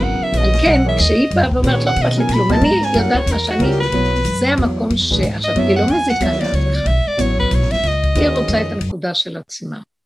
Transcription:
Already playing: grand piano C#3 F#3 B3 E4 A#4
0.00 upright bass G#1, soprano saxophone F#5
0.20 soprano saxophone E5, muted upright bass stroke
0.32 upright bass A#1, grand piano D#3 G#3 C#4 F#4 B4, hi-hat pedal, ride
0.38 soprano saxophone D#5
0.53 snare, ride
0.66 upright bass B1, ride
0.71 soprano saxophone F#5
0.85 grand piano E3 A#3 D#4 G#4 C#5
0.89 soprano saxophone E5
0.98 upright bass D#2, soprano saxophone D#5, ride
1.19 muted upright bass stroke
1.31 upright bass F#2, ride
1.41 upright bass D#2
1.51 upright bass B1, kick
1.63 upright bass A#2, grand piano D#3 G#3 C#4 F#4 B4, hi-hat pedal, ride
1.68 soprano saxophone C#5
1.86 soprano saxophone F#5
1.96 upright bass B2, ride
2.02 soprano saxophone D#5
2.17 grand piano C#3 F#3 B3 E4 A#4, soprano saxophone G#5
2.28 upright bass A#2, snare, hi-hat pedal, ride
2.34 soprano saxophone B5
2.49 grand piano F#3 B3 E4 A#4 D#5, soprano saxophone A5, kick, ride
2.61 upright bass G#2, soprano saxophone A#5, ride
2.82 soprano saxophone G#5, snare
2.94 upright bass F#2, grand piano G3 C#4 E4 F#4 A#4, ride
2.99 soprano saxophone F#5
3.14 soprano saxophone C#5, muted upright bass stroke, kick
3.26 upright bass E2, hi-hat pedal, ride
3.32 soprano saxophone A#4
3.47 soprano saxophone F#4, ride
3.59 upright bass C#2, grand piano G3 C#4 E4 F#4 A#4, ride
3.65 soprano saxophone G4
3.71 snare
3.81 soprano saxophone B4, snare
3.92 upright bass B1, grand piano F#3 B3 E4 A4 C#5, ride
4.04 snare
4.15 snare
4.25 upright bass F#2, hi-hat pedal, ride
4.57 upright bass E2, grand piano F#3 B3 E4 A4 C#5, ride
4.90 upright bass F#2, ride
5.00 upright bass E2
5.11 upright bass B1, grand piano E3 A3 D4 G#4 B4, kick
5.21 upright bass G#2, hi-hat pedal, ride
5.43 soprano saxophone D#5, ride
5.55 upright bass F#2, grand piano F#3 B3 E4 A4 C#5, ride
5.59 soprano saxophone E5
5.76 soprano saxophone F#5
5.88 upright bass E2, soprano saxophone G#5, ride
6.09 soprano saxophone F#5, snare
6.20 upright bass D2, grand piano F#3 B3 E4 A4 C#5, hi-hat pedal, ride
6.24 soprano saxophone E5
6.32 snare
6.41 soprano saxophone D5, snare, ride
6.53 upright bass C#2, soprano saxophone C#5, ride
6.76 soprano saxophone D5
6.85 upright bass B1, soprano saxophone E5, ride
7.06 soprano saxophone D5, muted upright bass stroke
7.17 upright bass A1, grand piano F#3 B3 E4 A4 C#5, soprano saxophone C#5, hi-hat pedal, ride
7.39 soprano saxophone B4, kick
7.51 upright bass B1, soprano saxophone C#5, hi-hat pedal, ride
7.62 upright bass A1, snare
7.71 upright bass F#1, soprano saxophone E5, snare, ride
7.83 upright bass C#2, snare, ride
7.88 soprano saxophone D#5
8.03 kick, ride
8.15 upright bass D#2, grand piano D#3 G#3 C#4 F#4 B4, hi-hat pedal, ride
8.36 ride
8.48 upright bass F2, ride
8.81 upright bass F#2, ride

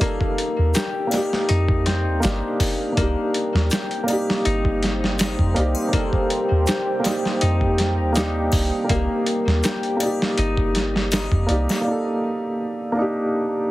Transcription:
Already playing: upright piano A#3 D#4 G4, harp D#4 G4
0.00 harp A#3, upright piano D#4 D5, kick, closed hi-hat
0.06 upright piano A4
0.21 kick
0.38 closed hi-hat
0.59 808-style bass D#2
0.74 harp G4, snare, closed hi-hat, shaker
1.07 upright piano A#3 D5
1.11 upright piano D#4, snare, closed hi-hat, triangle
1.17 upright piano G4
1.33 snare
1.48 808-style bass F2, harp D#4, closed hi-hat
1.69 kick
1.86 harp C4, snare, closed hi-hat
2.07 808-style bass D#2
2.20 upright piano A#3 D4 D#4, harp A#3, closed hi-hat, shaker
2.24 808-style bass G1, upright piano G4, snare
2.60 kick, open hi-hat, triangle
2.92 upright piano A#3 D4
2.97 808-style bass C2, harp A#3, upright piano D#4, analog synth pad G4 C5 G5, kick, closed hi-hat
3.02 upright piano G4
3.34 closed hi-hat
3.55 808-style bass D#2, snare
3.71 harp G4, snare, closed hi-hat, shaker
3.91 closed hi-hat
4.04 upright piano A#3 D5
4.08 upright piano D#4, closed hi-hat, triangle
4.13 upright piano G4
4.30 snare
4.45 808-style bass G1, harp D#4, closed hi-hat
4.65 kick
4.83 snare, closed hi-hat
5.04 snare
5.19 harp D#4, snare, closed hi-hat, triangle, shaker
5.39 808-style bass F2, kick
5.54 808-style bass C2, upright piano A#3 D#4 D5, closed hi-hat
5.59 upright piano G4
5.75 triangle
5.88 upright piano A#3 D5
5.93 harp A#3, upright piano D#4, kick, closed hi-hat
5.98 upright piano A4
6.13 kick
6.30 closed hi-hat
6.51 808-style bass D#2
6.67 harp G4, snare, closed hi-hat, shaker
7.00 upright piano A#3 D5
7.04 upright piano D#4, snare, closed hi-hat, triangle
7.09 upright piano G4
7.25 snare
7.41 808-style bass F2, harp D#4, closed hi-hat
7.61 kick
7.78 snare, closed hi-hat
7.99 808-style bass D#2
8.12 upright piano A#3 D4 D#4, harp D#4, closed hi-hat, shaker
8.17 upright piano G4, snare
8.52 808-style bass C2, kick, open hi-hat, triangle
8.84 upright piano A#3 D5
8.89 808-style bass C2, harp A#3, upright piano D#4, kick, closed hi-hat
8.94 upright piano G4
9.26 closed hi-hat
9.47 808-style bass D#2, snare
9.63 harp G4, snare, closed hi-hat, shaker
9.83 closed hi-hat
9.96 upright piano A#3 D5, closed hi-hat, triangle
10.03 upright piano D#4 G4
10.22 snare
10.38 808-style bass G1, harp D#4, closed hi-hat
10.57 kick
10.75 snare, closed hi-hat
10.96 snare
11.12 harp D#4, snare, closed hi-hat, triangle, shaker
11.32 808-style bass F2, kick
11.47 808-style bass C2, upright piano A#3 D#4 D5, closed hi-hat
11.51 upright piano G4
11.69 snare, triangle
11.81 upright piano A#3 D5
11.88 upright piano D#4 A4
12.92 upright piano A#3 D4
12.99 upright piano D#4 G4

